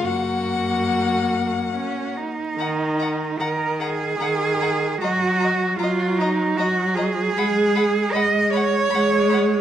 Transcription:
<<
  \new Staff \with { instrumentName = "Violin" } { \time 3/4 \key fis \major \tempo 4 = 75 fis''2~ fis''8 r8 | \key ees \minor bes''8 bes''8 bes''8 bes''8 bes''8 bes''8 | bes''8 bes''8 bes''8 bes''8 bes''8 bes''8 | ces'''8 ces'''8 ces'''8 ces'''8 ces'''8 ces'''8 | }
  \new Staff \with { instrumentName = "Violin" } { \time 3/4 \key fis \major fis'2~ fis'8 r8 | \key ees \minor ges''8 ges''8 ges''8 ges''8 ges''8 ges''8 | ees''8 ees''8 ees''8 ees''8 ees''8 ees''8 | ges''8 ges''8 ges''8 ges''8 ges''8 ges''8 | }
  \new Staff \with { instrumentName = "Cello" } { \time 3/4 \key fis \major fis,2 cis'8 dis'8~ | \key ees \minor dis'4 bes'8 aes'4. | ges'4 f'8 ees'8 ges'8 aes'8~ | aes'4 ees''8 des''4. | }
  \new Staff \with { instrumentName = "Viola" } { \clef bass \time 3/4 \key fis \major ais2~ ais8. r16 | \key ees \minor ees4 ees4 ees4 | ges4 ges4 ges4 | aes4 aes4 aes4 | }
>>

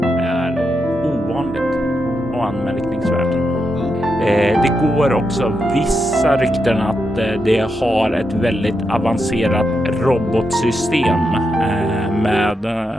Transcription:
<<
  \new Staff \with { instrumentName = "Grand piano" } { \time 6/8 \key c \mixolydian \tempo 4. = 38 e''8 d''4 c''4. | c''4 a''8 g''4 f''8 | e''2~ e''8 r8 | c''4 bes''8 a''8 g''4 | }
  \new Staff \with { instrumentName = "Grand piano" } { \time 6/8 \key c \mixolydian f,16 c16 bes16 e'16 d'16 e'16 c'16 c16 bes,16 c16 c'16 e'16 | f,16 c16 a16 f'16 e'16 f'16 bes,,16 bes,16 g16 g'16 f'16 g'16 | c,16 g,16 g16 g'16 f'16 g'16 c'16 g,16 f,16 g,16 c'16 g'16 | f,16 c16 a16 f'16 e'16 f'16 e,16 e16 bes16 g'16 f'16 g'16 | }
>>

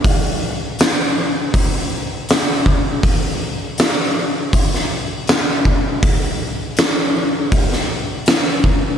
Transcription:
\new DrumStaff \with { instrumentName = "Drums" } \drummode { \time 4/4 \tempo 4 = 80 <hho bd>4 <hho sn>4 <hho bd>4 <hho sn>8 bd8 | <hho bd>4 <hho sn>4 <hho bd>16 sn8. <hho sn>8 bd8 | <hho bd>4 <hho sn>4 <hho bd>16 sn8. <hho sn>8 bd8 | }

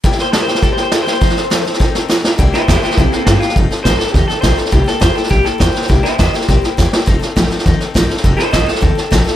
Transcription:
<<
  \new Staff \with { instrumentName = "Clean electric guitar" } { \time 4/4 \key c \mixolydian \tempo 4 = 205 \tuplet 3/2 { r4 c''8 a'8 c''8 c''8 a'8 c''8 c''8 a'8 c''8 c''8~ } | c''2~ c''8 r4. | r8 <e' c''>8 <e' c''>8 <e' c''>8 <c' a'>8 <c' a'>8 <c' a'>8 f'8 | r4 c''8 a'8 g'8 a'8 c''8 a'8 |
g'8 a'8 c''8 a'8 g'8 a'8 c''4 | r8 <e' c''>8 <c'' ees''>8 c''2~ c''8~ | c''8 r2. r8 | r8 <a' c''>8 <c'' ees''>8 a'2~ a'8 | }
  \new Staff \with { instrumentName = "Steel-string acoustic guitar" } { \time 4/4 \key c \mixolydian <c g bes e' g'>8 <bes e' g'>8 <g bes e' g'>8 <bes e' g'>8 <c g bes e' g'>8 <bes e' g'>8 <g bes e' g'>8 <bes e' g'>8 | <f c' ees' a'>8 <c' ees' a'>8 <f c' ees' a'>8 <c' ees' a'>8 <f c' ees' a'>8 <c' ees' a'>8 <f c' ees' a'>8 <c' ees' a'>8 | <c g bes e' g'>8 <bes e' g'>8 <g bes e' g'>8 <bes e' g'>8 <c g bes e' g'>8 <bes e' g'>8 <g bes e' g'>8 <bes e' g'>8 | <f c' ees' a'>8 <c' ees' a'>8 <f c' ees' a'>8 <c' ees' a'>8 <f c' ees' a'>8 <c' ees' a'>8 <f c' ees' a'>8 <c' ees' a'>8 |
<c g bes e' g'>8 <bes e' g'>8 <g bes e' g'>8 <bes e' g'>8 <c g bes e' g'>8 <bes e' g'>8 <g bes e' g'>8 <bes e' g'>8 | <c g bes e' g'>8 <bes e' g'>8 <g bes e' g'>8 <bes e' g'>8 <c g bes e' g'>8 <bes e' g'>8 <g bes e' g'>8 <bes e' g'>8 | <f c' ees' a'>8 <c' ees' a'>8 <f c' ees' a'>8 <c' ees' a'>8 <f c' ees' a'>8 <c' ees' a'>8 <f c' ees' a'>8 <c' ees' a'>8 | <f c' ees' a'>8 <c' ees' a'>8 <f c' ees' a'>8 <c' ees' a'>8 <f c' ees' a'>8 <c' ees' a'>8 <f c' ees' a'>8 <c' ees' a'>8 | }
  \new Staff \with { instrumentName = "Upright bass" } { \clef bass \time 4/4 \key c \mixolydian r1 | r1 | c,8 r8 e,8 r8 bes,,8 r8 g,8 r8 | f,,8 r8 a,,8 r8 ees,8 r8 bes,,8 r8 |
c,8 r8 e,8 r8 bes,,8 r8 e,8 r8 | c,8 r8 e,8 r8 bes,,8 r8 e,8 r8 | f,,8 r8 a,,8 r8 ees,8 r8 a,,8 r8 | f,,8 r8 a,,8 r8 ees,8 r8 bes,,8 r8 | }
  \new DrumStaff \with { instrumentName = "Drums" } \drummode { \time 4/4 <bd sn>16 sn16 sn8 <hhp sn>8 sn16 sn16 <bd sn>8 sn8 <hhp sn>8 sn8 | <bd sn>16 sn16 sn8 <hhp sn>8 sn16 sn16 <bd sn>8 sn8 <hhp sn>8 sn8 | <bd sn>8 sn8 <hhp bd sn>8 sn16 sn16 <bd sn>8 sn8 <hhp bd sn>8 sn16 sn16 | <bd sn>8 sn8 <hhp bd sn>8 sn16 sn16 <bd sn>8 sn8 <hhp bd sn>8 sn16 sn16 |
<bd sn>8 sn8 <hhp bd sn>8 sn16 sn16 <bd sn>8 sn8 <hhp bd sn>8 sn16 sn16 | <bd sn>8 sn8 <hhp bd sn>8 sn16 sn16 <bd sn>8 sn8 <hhp bd sn>8 sn8 | <bd sn>8 sn8 <hhp bd sn>8 sn16 sn16 <bd sn>8 sn8 <hhp bd sn>8 sn16 sn16 | <bd sn>8 sn8 <hhp bd sn>8 sn16 sn16 <bd sn>8 sn8 <hhp bd sn>8 sn8 | }
>>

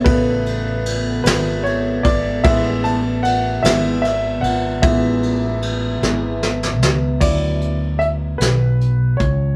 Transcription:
<<
  \new Staff \with { instrumentName = "Glass harmonica" } { \time 6/8 \key cis \phrygian \tempo 4. = 50 << { <b b' e'' a''>2.~ | <b b' e'' a''>2.~ | <b b' e'' a''>2. | r2. | } \\ { a'2. | r2. | r2. | r2. | } >> }
  \new Staff \with { instrumentName = "Grand piano" } { \time 6/8 \key cis \phrygian b'4. b'8 cis''8 d''8 | e''8 a''8 fis''8 e''8 e''8 fis''8 | e''2~ e''8 r8 | d''4 e''8 b'4 cis''8 | }
  \new Staff \with { instrumentName = "Grand piano" } { \clef bass \time 6/8 \key cis \phrygian <cis a b>2. | <e gis b>8 r4 <e gis b>8 r4 | <e gis b>4. <e gis b>8 r4 | <fis d' e'>4. r4. | }
  \new Staff \with { instrumentName = "Fretless electric bass" } { \clef bass \time 6/8 \key cis \phrygian a,,4. gis,,4 gis,,8 | a,,4. gis,,4 gis,,8 | a,,4. gis,,4 cis,8 | d,4. b,,4 cis,8 | }
  \new DrumStaff \with { instrumentName = "Drums" } \drummode { \time 6/8 <bd cymr>8 cymr8 cymr8 <cymr sn>8 cymr8 <bd cymr>8 | <bd cymr>8 cymr8 cymr8 <cymr sn>8 <cymr sn>8 cymr8 | <bd cymr>8 cymr8 cymr8 sn8 sn16 sn16 sn8 | <cymc bd>8 hh8 hh8 <hh sn>8 hh8 <hh bd>8 | }
>>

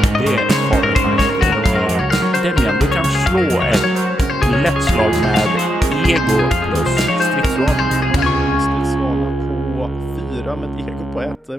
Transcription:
<<
  \new Staff \with { instrumentName = "Clean electric guitar" } { \time 7/8 \key des \major \tempo 4 = 129 r16 ees''16 des''16 c''16 des''8 c''16 bes'16 c''8 des''16 bes'16 ges'16 bes'16 | f''16 bes'8 des''16 f''16 des''16 c''8 bes'16 c''16 aes'16 des''8 aes'16 | f''16 bes'8 des''16 f''16 des''16 c''8 bes'16 c''16 aes'16 des''8 aes'16 | f''16 aes'8 c''16 f''16 des''16 c''8 bes'16 c''16 aes'16 c''8 aes'16 |
f''16 aes'8 c''16 f''16 des''16 c''8 bes'16 c''16 aes'16 c''8 aes'16 | <f'' aes'' des'''>2.~ <f'' aes'' des'''>8~ | <f'' aes'' des'''>2.~ <f'' aes'' des'''>8 | }
  \new Staff \with { instrumentName = "Clean electric guitar" } { \time 7/8 \key des \major << { r8 bes'8 c''8 bes'8 des''8 bes'4 | r4 bes'8 des''4 bes'8 des''8 | r4 bes'8 des''4 aes'16 bes'16 des''8 | <aes ees' f' aes'>4 ees'8 aes'4 aes'8 f'8 |
r4 ees'8 aes'4 aes'8 ees'16 f'16 | <des' f' aes'>2.~ <des' f' aes'>8~ | <des' f' aes'>2.~ <des' f' aes'>8 | } \\ { aes,4. des'4 aes,4 | ges8 ges'4. des4. | ges8 ges'4. des4. | f8 aes4. c4. |
f8 aes4. c4. | des2.~ des8~ | des2.~ des8 | } >> }
  \new Staff \with { instrumentName = "Picked electric bass" } { \clef bass \time 7/8 \key des \major aes,8 aes,16 r16 des8 r16 aes,16 r16 aes,8 r16 ees,16 r16 | ges,8 f,16 des,8 ges8 r8. des,8 des,8 | ges,8 f,16 des,8 ges8 r8. des,8 des,8 | f,8 ees,16 c,8 f8 r8. c,8 c,8 |
f,8 ees,16 c,8 f8 r8. c,8 c,8 | des,2.~ des,8~ | des,2.~ des,8 | }
  \new DrumStaff \with { instrumentName = "Drums" } \drummode { \time 7/8 <hh bd>8 hh8 <hh sn>8 <hh bd>8 <hh bd>8 <hh bd sn>8 <hh bd>8 | <hh bd>8 hh8 <hh sn>8 hh8 <hh bd>8 <hh bd>8 hh8 | <hh bd>8 hh8 <hh sn>8 hh8 <hh bd>8 <hh bd>8 hh8 | <hh bd>8 <hh sn>8 <hh sn>8 hh8 <hh bd>8 <hh bd>8 hh8 |
<hh bd>8 hh8 <hh sn>8 hh8 <hh bd>8 <hh bd>8 hh8 | <cymc bd tomfh>4 r4 r4. | r4 r4 r4. | }
>>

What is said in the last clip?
The Fahrenheit. Och Demjan, du kan slå ett lätt slag med ego plus stridsvana. Då har vi ju en stridsvana på fyra med ett ego på ett, det är